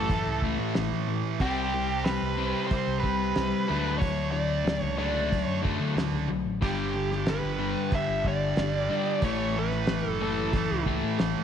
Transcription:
Already playing: F#1 A4
0.10 A2 E3 A3, kick, open hi-hat
0.26 C#2
0.42 A2 E3 A3, kick
0.59 A2
0.75 A1 A2 E3, snare, open hi-hat
0.92 A2
1.08 A2 E3
1.40 C2 C3 G3 C4 G4, kick, open hi-hat
1.74 C3 G3
2.04 C3 G3 B4, snare, open hi-hat
2.22 C2
2.37 C3 G3 C4
2.67 G3 C5, kick, open hi-hat
2.72 C3 C4
2.87 C2
3.00 B4
3.04 C3 G3, kick
3.36 C2 C3 G3, snare, open hi-hat
3.68 D2 D3 F#3 A3 D4
3.98 D3 F#3 C#5, kick, open hi-hat
4.32 D3 F#3 D5
4.65 D3 F#3, snare, open hi-hat
4.80 C#2 C#5
4.97 D3 F#3 A3 D4 D5
5.03 D3
5.30 D3 F#3, kick, open hi-hat
5.42 C#5
5.47 F#2
5.62 D3 F#3 A3, kick
5.80 D3
5.96 D2 D3 F#3, snare, open hi-hat
6.12 C#2
6.28 B1 D3 F#3
6.46 A1
6.61 G1 G2 D3 G3 G4, kick, open hi-hat
6.95 G2 D3
7.12 snare
7.26 G2 D3 B4, snare, open hi-hat
7.44 G1
7.59 G2 D3 G3
7.92 G2 D3 E5, kick, open hi-hat
7.96 G3
8.08 G1
8.25 G2 D3 D5, kick
8.57 G1 G2 D3, snare, open hi-hat
8.90 G2 D3 G3
9.22 A1 A2 E3 A3 C#5, kick, open hi-hat
9.55 A2 E3 B4
9.71 snare
9.87 A2 E3, snare, open hi-hat
10.05 F#1 A4
10.21 A2 E3 A3 A4
10.53 A2 E3 A3, kick, open hi-hat
10.71 C#2
10.86 A2 E3 A3, kick
11.03 A2
11.19 A1 A2 E3, snare, open hi-hat
11.38 A2

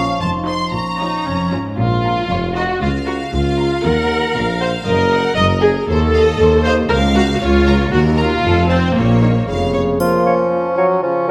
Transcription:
Already playing: F3 C#4 F4 A#4 F5 C#6
0.20 F1 F2 D#4 A5 C6
0.45 F3 D#4 F4 C5 C6
0.72 A#1 A#2 C#4 A#5 C#6
0.99 F3 C#4 D#4 F4 C#5
1.25 F1 F2 C#4
1.52 G#2 F3 C#4 F4 C#5
1.77 A#1 A#2 F4
2.04 A#5
2.29 F1 F2 C#5
2.55 F#4 D#5 A#5
2.80 C#2 F4 F5
3.06 F#4 A#5
3.32 C#2 F4
3.59 A#5
3.84 D#2 A#4 F#5
4.10 F#5
4.35 A#1 A#2 F5
4.60 C5 F#5
4.85 F#1 F#2 A#4 D#5
5.12 D#5 F#5
5.36 F#1 F#2 A#4 D#5
5.62 G#4 D#5
5.87 D#2 A4 C5
6.13 D#5 F5
6.38 D#2 C5
6.64 C5 D#5 F5
6.89 C#2 A#4 F5
7.14 F#4 A#5
7.34 F#4
7.40 C#2 F4 C#5
7.66 A#5
7.92 D#2 F#4 A#4
8.17 F4 A#5
8.43 F1 F2 A4
8.69 C4 C5 A5
8.95 A#1 A#2 A#3 C#5
9.21 D#3 C#5
9.47 F1 F2 C#3 F5
9.73 C#5
10.00 F3 A#3 F4, triangle
10.25 C#4 C#5 F5
10.51 F3
10.77 F#3 C#5 F5
11.02 C#3 F3 C#4

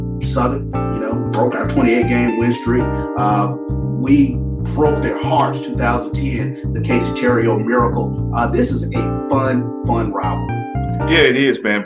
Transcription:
Already playing: A#1 C4 D4 G4 A4
0.23 C2
0.49 A1
0.73 A#1 C4 D4 G4 A4
1.13 A#2
1.26 A#2
1.51 D5
1.64 A#1
1.76 F5
2.02 A#1 G5
2.28 A5
2.41 A#2
2.54 A#5
2.67 A#1
2.79 C2 D4 D#4 G4 A#4
3.18 C3
3.31 C3
3.69 C2
3.82 C2
4.08 A#1
4.33 C2
4.59 A#1
4.84 C2 D4 D#4 G4 A#4
5.24 C3
5.37 C3
5.75 C2
6.13 C2
6.39 C3
6.64 C2
6.77 A1
6.89 A#1 C4 D4 G4 A4
7.29 A#2
7.41 A#2
7.80 C2
7.92 C2
8.18 A#1
8.44 C2
8.70 A1
8.95 A#1 C4 D4 G4 A4
9.33 A#2
9.46 A#2
9.85 A#1
10.23 A#1 A#5
10.49 A#2 G5
10.75 C2 F5
10.88 A#1
11.00 C2 D4 D#4 G4 A#4

